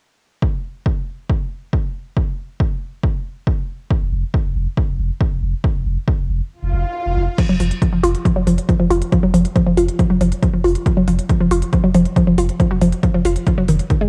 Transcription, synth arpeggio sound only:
7.38 7.44 F3 medium
7.49 7.55 F#3 medium
7.60 7.65 F3 medium
7.82 7.87 F3 medium
7.93 7.98 F3 medium
8.03 8.12 F4 medium
8.25 8.31 F3 medium
8.36 8.41 F#3 medium
8.47 8.52 F3 medium
8.69 8.74 F3 medium
8.80 8.85 F3 medium
8.90 8.99 F4 medium
9.12 9.18 F3 medium
9.23 9.28 F#3 medium
9.34 9.39 F3 medium
9.56 9.61 F3 medium
9.66 9.72 F3 medium
9.77 9.86 F4 medium
9.99 10.05 F3 medium
10.10 10.15 F#3 medium
10.21 10.26 F3 medium
10.42 10.48 F3 medium
10.54 10.59 F3 medium
10.64 10.73 F4 medium
10.86 10.92 F3 medium
10.97 11.02 F#3 medium
11.08 11.13 F3 medium
11.30 11.35 F3 medium
11.40 11.46 F3 medium
11.51 11.59 F4 medium
11.73 11.78 F3 medium
11.84 11.89 F#3 medium
11.95 12.00 F3 medium
12.16 12.22 F3 medium
12.27 12.33 F3 medium
12.38 12.46 F4 medium
12.60 12.65 F3 medium
12.71 12.76 F#3 medium
12.82 12.87 F3 medium
13.03 13.09 F3 medium
13.14 13.20 F3 medium
13.25 13.33 F4 medium
13.47 13.52 F3 medium
13.58 13.63 F#3 medium
13.69 13.72 D#3 medium
13.90 13.96 D#3 medium
14.01 14.07 G#3 medium

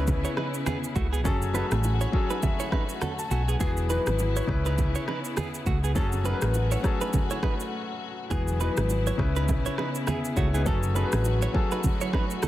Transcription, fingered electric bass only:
0.00 0.24 C#2 medium
0.96 1.25 C#2 medium
1.25 1.61 F#1 loud
1.72 2.04 A1 medium
3.31 3.54 B1 medium
3.61 3.97 E1 loud
4.07 4.39 G#1 medium
4.49 4.95 C#2 loud
5.66 5.97 C#2 medium
5.96 6.32 F#1 loud
6.42 6.75 A1 medium
8.31 8.67 E1 loud
8.78 9.10 G#1 medium
9.19 9.65 C#2 loud
10.37 10.68 C#2 medium
10.66 11.03 F#1 loud
11.13 11.45 A1 medium

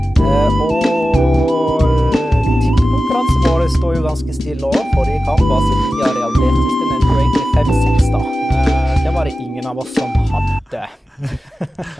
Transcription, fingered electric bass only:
0.00 0.10 F#1 medium
0.17 0.58 G1 loud
0.71 muted fingered electric bass stroke soft
1.14 1.40 C2 medium
1.68 muted fingered electric bass stroke soft
1.82 2.06 B1 medium
2.14 muted fingered electric bass stroke soft
2.33 2.43 A1 medium
2.46 2.97 A1 loud
3.30 4.69 C2 medium
4.94 5.07 A1 medium
5.07 5.32 F#1 medium
5.39 5.79 G1 loud
5.92 muted fingered electric bass stroke soft
6.36 6.62 C2 medium
6.90 muted fingered electric bass stroke soft
7.03 7.28 B1 medium
7.36 muted fingered electric bass stroke soft
7.55 7.64 A1 medium
7.69 8.19 A1 medium
8.51 9.26 C2 medium
10.16 10.25 A1 medium
10.30 10.54 F#1 medium

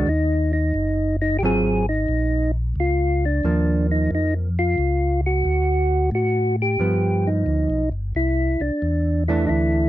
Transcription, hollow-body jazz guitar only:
1.43 1.83 F#3 medium
1.43 1.84 C4 medium
1.43 1.84 F4 medium
3.45 4.48 F3 medium
3.45 4.48 A#3 medium
6.80 7.83 F3 medium
6.80 7.84 B3 medium
9.29 9.88 E3 medium
9.29 9.88 A3 medium
9.29 9.88 D4 medium

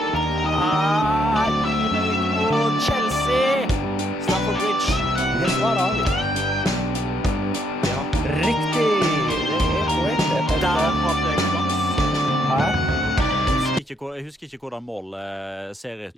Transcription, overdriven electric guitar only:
0.00 0.13 A#3 medium
0.00 0.13 D#4 medium
0.00 0.13 G4 medium
0.14 0.42 A#3 medium
0.14 0.42 D#4 medium
0.14 0.43 G4 medium
0.43 0.71 A#3 medium
0.43 0.72 D#4 medium
0.43 0.71 G4 medium
0.72 1.00 A#3 medium
0.72 1.01 D#4 medium
0.72 1.01 G4 medium
1.02 1.32 F#3 medium
1.02 1.32 A3 medium
1.02 1.32 C4 medium
1.02 1.34 F#4 medium
1.33 1.61 F#3 medium
1.33 1.61 A3 medium
1.33 1.63 C4 medium
1.33 1.63 F#4 medium
1.62 1.92 F#3 medium
1.62 1.91 A3 medium
1.62 1.92 C4 medium
1.62 1.92 F#4 medium
1.93 2.19 F#3 medium
1.93 2.20 A3 medium
1.93 2.20 C4 medium
1.93 2.21 F#4 medium
2.20 2.49 F#3 medium
2.20 2.49 A3 medium
2.20 2.50 C4 medium
2.20 2.49 F#4 medium
2.50 2.78 F#3 medium
2.50 2.78 A3 medium
2.50 2.79 C4 medium
2.50 2.79 F#4 medium
2.79 3.08 F#3 medium
2.79 3.08 A3 medium
2.79 3.09 C4 medium
2.79 3.09 F#4 medium
3.09 3.38 F#3 medium
3.09 3.39 A3 medium
3.09 3.39 C4 medium
3.09 3.39 F#4 medium
3.39 3.67 F#3 medium
3.39 3.68 A3 medium
3.39 3.68 C4 medium
3.39 3.68 F#4 medium
3.70 3.98 B3 medium
3.70 3.98 D4 medium
3.70 4.00 G4 medium
3.98 4.31 B3 medium
3.98 4.30 D4 medium
3.98 4.31 G4 medium
4.31 4.58 B3 medium
4.31 4.58 D4 medium
4.31 4.60 G4 medium
4.59 4.86 B3 medium
4.59 4.87 D4 medium
4.59 4.89 G4 medium
4.88 5.17 E3 medium
4.88 5.18 C4 medium
4.88 5.19 E4 medium
4.88 5.20 G4 medium
5.19 5.46 E3 medium
5.19 5.47 C4 medium
5.19 5.48 E4 medium
5.19 5.49 G4 medium
5.47 5.77 E3 medium
5.47 5.77 C4 medium
5.47 5.78 E4 medium
5.47 5.78 G4 medium
5.78 6.05 E3 medium
5.78 6.05 C4 medium
5.78 6.06 E4 medium
5.78 6.07 G4 medium
6.06 6.34 B3 medium
6.06 6.35 D4 medium
6.06 6.35 G4 medium
6.35 6.64 B3 medium
6.35 6.65 D4 medium
6.35 6.66 G4 medium
6.65 6.93 B3 medium
6.65 6.94 D4 medium
6.65 6.94 G4 medium
6.94 7.24 B3 medium
6.94 7.25 D4 medium
6.94 7.25 G4 medium
7.25 7.52 B3 medium
7.25 7.54 D4 medium
7.25 7.53 G4 medium
7.54 7.83 B3 medium
7.54 7.84 D4 medium
7.54 7.85 G4 medium
7.84 8.12 B3 medium
7.84 8.15 D4 medium
7.84 8.13 G4 medium
8.14 8.42 A#3 medium
8.14 8.42 D#4 medium
8.14 8.43 G4 medium
8.43 8.72 A#3 medium
8.43 8.72 D#4 medium
8.43 8.73 G4 medium
8.73 9.00 A#3 medium
8.73 9.02 D#4 medium
8.73 9.02 G4 medium
9.02 9.30 A#3 medium
9.02 9.31 D#4 medium
9.02 9.32 G4 medium
9.31 9.59 A#3 medium
9.31 9.59 D#4 medium
9.31 9.60 G4 medium
9.60 9.90 A#3 medium
9.60 9.90 D#4 medium
9.60 9.91 G4 medium
9.91 10.16 A#3 medium
9.91 10.17 D#4 medium
9.91 10.18 G4 medium
10.17 10.47 A#3 medium
10.17 10.48 D#4 medium
10.17 10.48 G4 medium
10.48 10.77 A3 medium
10.48 10.78 C4 loud
10.48 10.78 F#4 loud
10.79 11.08 A3 medium
10.79 11.08 C4 medium
10.79 11.09 F#4 medium
11.09 11.38 A3 medium
11.09 11.38 C4 medium
11.09 11.39 F#4 medium
11.39 11.67 A3 medium
11.39 11.68 C4 medium
11.39 11.69 F#4 medium
11.68 11.99 A3 medium
11.68 12.00 C4 medium
11.68 12.00 F#4 loud
12.00 12.28 A3 medium
12.00 12.29 C4 medium
12.00 12.29 F#4 medium
12.29 12.58 A3 medium
12.29 12.57 C4 medium
12.29 12.58 F#4 medium
12.59 12.87 A3 medium
12.59 12.89 C4 medium
12.59 12.89 F#4 medium
12.89 13.17 A3 medium
12.89 13.17 C4 medium
12.89 13.17 F#4 medium
13.19 13.46 G3 medium
13.19 13.48 C4 medium
13.19 13.48 D#4 medium
13.19 13.49 G4 medium
13.48 13.76 G3 medium
13.48 13.79 C4 medium
13.48 13.79 D#4 medium
13.48 13.79 G4 medium

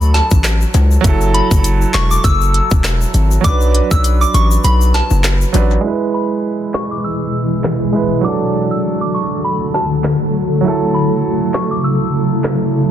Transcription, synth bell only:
0.14 0.25 A5 medium
1.34 1.45 B5 medium
1.94 2.05 C#6 medium
2.11 2.19 D6 medium
2.24 2.68 E6 loud
3.44 3.55 D6 loud
3.91 3.99 E6 medium
4.21 4.29 D6 medium
4.34 4.45 C#6 medium
4.64 4.75 B5 medium
4.94 5.05 A5 medium
6.14 6.25 B5 medium
6.74 6.85 C#6 medium
6.91 7.00 D6 medium
7.04 7.48 E6 medium
8.24 8.35 D6 medium
8.71 8.79 E6 medium
9.01 9.09 D6 medium
9.14 9.25 C#6 medium
9.44 9.55 B5 medium
9.74 9.85 A5 medium
10.94 11.05 B5 medium
11.54 11.65 C#6 medium
11.71 11.79 D6 medium
11.84 12.28 E6 medium

